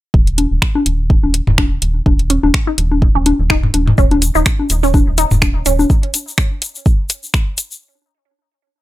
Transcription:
0.14 0.46 D#1 medium
0.14 kick loud
0.27 closed hi-hat soft
0.38 closed hi-hat medium
0.38 high conga soft
0.51 0.59 D#1 medium
0.62 finger snap medium
0.62 kick loud
0.75 high conga medium
0.86 1.18 D#1 medium
0.86 closed hi-hat medium
1.10 kick loud
1.23 1.41 D#1 medium
1.23 high conga soft
1.34 closed hi-hat medium
1.47 1.78 D#1 medium
1.47 mid tom medium
1.58 finger snap medium
1.58 kick loud
1.58 high conga medium
1.82 2.01 D#1 medium
1.82 closed hi-hat medium
2.06 2.38 D#1 loud
2.06 kick loud
2.06 high conga soft
2.19 closed hi-hat soft
2.30 2.32 C#4 medium
2.30 closed hi-hat medium
2.43 2.51 D#1 medium
2.43 high conga medium
2.54 finger snap medium
2.54 kick loud
2.67 2.70 D#4 medium
2.78 3.10 D#1 medium
2.78 closed hi-hat medium
2.91 high conga soft
3.02 kick loud
3.15 3.33 D#1 medium
3.15 3.17 C#4 medium
3.26 closed hi-hat medium
3.26 high conga medium
3.39 3.70 D#1 medium
3.50 3.54 D#4 medium
3.50 finger snap medium
3.50 kick loud
3.63 mid tom medium
3.74 3.93 D#1 medium
3.74 closed hi-hat medium
3.74 high conga soft
3.88 mid tom medium
3.98 4.30 D#1 loud
3.98 4.00 C#4 medium
3.98 kick loud
3.98 shaker soft
4.11 closed hi-hat soft
4.11 high conga medium
4.22 closed hi-hat medium
4.22 shaker medium
4.35 4.43 D#1 medium
4.35 4.38 D#4 medium
4.35 shaker medium
4.46 finger snap medium
4.46 kick loud
4.46 shaker soft
4.59 high conga soft
4.70 5.02 D#1 medium
4.70 closed hi-hat medium
4.70 shaker medium
4.83 4.85 C#4 medium
4.83 shaker soft
4.94 kick loud
4.94 high conga medium
4.94 shaker soft
5.07 5.25 D#1 medium
5.18 5.22 D#4 medium
5.18 closed hi-hat medium
5.18 shaker medium
5.31 5.62 D#1 medium
5.31 mid tom medium
5.31 shaker medium
5.42 finger snap medium
5.42 kick loud
5.42 high conga soft
5.42 shaker soft
5.66 5.85 D#1 medium
5.66 5.68 C#4 medium
5.66 closed hi-hat medium
5.66 shaker medium
5.79 high conga medium
5.79 shaker medium
5.90 kick loud
5.90 shaker soft
6.03 closed hi-hat soft
6.14 closed hi-hat medium
6.14 shaker loud
6.28 shaker medium
6.38 finger snap medium
6.38 kick loud
6.38 shaker soft
6.62 closed hi-hat medium
6.62 shaker medium
6.75 shaker soft
6.86 kick loud
6.86 shaker soft
7.09 closed hi-hat medium
7.09 shaker medium
7.23 shaker medium
7.34 finger snap medium
7.34 kick loud
7.34 shaker soft
7.58 closed hi-hat medium
7.58 shaker loud
7.71 shaker medium

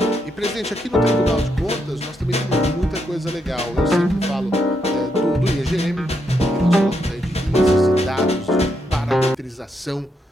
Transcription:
0.00 0.11 G3 medium
0.00 0.11 A#3 soft
0.00 0.11 D4 soft
0.00 0.11 F4 soft
0.00 0.11 A4 medium
0.11 brush sweep soft
0.11 snare soft
0.43 snare medium
0.63 snare soft
0.75 brush sweep soft
0.75 snare soft
0.93 1.24 A#2 medium
0.93 1.35 G3 medium
0.93 1.35 A#3 medium
0.93 1.35 D4 medium
0.93 1.35 F4 medium
0.93 1.35 A4 medium
1.06 snare medium
1.26 1.37 A2 medium
1.26 snare soft
1.37 1.57 C3 medium
1.37 brush sweep medium
1.37 snare soft
1.57 1.98 D3 medium
1.68 snare medium
2.00 brush sweep soft
2.00 snare soft
2.20 2.49 C3 medium
2.32 snare medium
2.51 2.63 A#2 medium
2.51 2.62 G3 soft
2.51 2.62 C4 medium
2.51 2.62 D4 soft
2.51 2.62 D#4 soft
2.51 2.63 A#4 medium
2.51 snare soft
2.63 2.82 D3 medium
2.63 brush sweep soft
2.63 snare soft
2.83 3.23 D#3 medium
2.95 snare medium
3.26 brush sweep soft
3.26 snare soft
3.46 3.75 D#3 medium
3.57 snare medium
3.76 3.92 D3 medium
3.76 3.88 G3 medium
3.76 3.88 C4 soft
3.76 3.88 D4 medium
3.76 3.88 D#4 medium
3.76 3.88 A#4 medium
3.90 4.09 F3 medium
3.90 brush sweep soft
3.90 snare soft
4.10 4.50 G3 medium
4.21 snare medium
4.52 4.70 G3 medium
4.52 4.70 C4 soft
4.52 4.70 D4 soft
4.52 4.70 D#4 soft
4.52 4.70 A#4 medium
4.52 brush sweep soft
4.52 snare soft
4.83 5.01 G3 soft
4.83 5.01 C4 soft
4.83 5.01 D4 soft
4.83 5.01 D#4 soft
4.83 5.01 A#4 soft
4.83 snare medium
5.14 5.32 G3 soft
5.14 5.32 A#3 soft
5.14 5.32 D4 soft
5.14 5.32 F4 soft
5.14 5.33 A4 medium
5.14 brush sweep soft
5.14 snare soft
5.35 5.46 C3 medium
5.46 5.65 D3 medium
5.46 snare medium
5.65 5.79 E3 medium
5.65 snare soft
5.77 5.97 F3 medium
5.77 brush sweep medium
5.77 snare soft
5.97 6.08 D#3 medium
6.09 6.27 D3 medium
6.09 snare medium
6.28 6.39 C3 medium
6.28 snare soft
6.40 6.59 C#3 medium
6.40 6.87 G3 soft
6.40 6.87 A#3 soft
6.40 6.87 C#4 soft
6.40 6.87 D#4 soft
6.40 6.88 F4 soft
6.40 brush sweep medium
6.40 snare soft
6.59 6.73 F3 medium
6.72 6.91 G3 medium
6.72 snare medium
6.91 7.03 D#3 medium
6.91 snare soft
7.03 7.22 C#3 medium
7.03 brush sweep soft
7.03 snare soft
7.23 7.34 D#3 medium
7.35 7.45 C#3 medium
7.35 snare medium
7.47 7.56 C3 medium
7.53 7.66 G2 medium
7.53 7.94 F#3 medium
7.53 7.94 A3 soft
7.53 7.95 C4 medium
7.53 7.95 D4 medium
7.53 7.95 F#4 medium
7.53 snare soft
7.66 8.25 F#2 medium
7.66 brush sweep soft
7.66 snare soft
7.96 snare medium
8.17 8.27 F#3 medium
8.17 8.28 A3 medium
8.17 8.28 C4 soft
8.17 8.28 D4 soft
8.17 8.28 F4 medium
8.17 snare soft
8.28 brush sweep soft
8.28 snare soft
8.48 8.59 F#3 medium
8.48 8.59 A3 medium
8.48 8.59 C4 medium
8.48 8.59 D4 medium
8.48 8.59 F4 medium
8.59 8.90 D3 medium
8.59 snare medium
8.91 9.11 A#2 medium
8.91 brush sweep soft
8.91 snare soft
9.11 9.35 C3 medium
9.21 snare medium

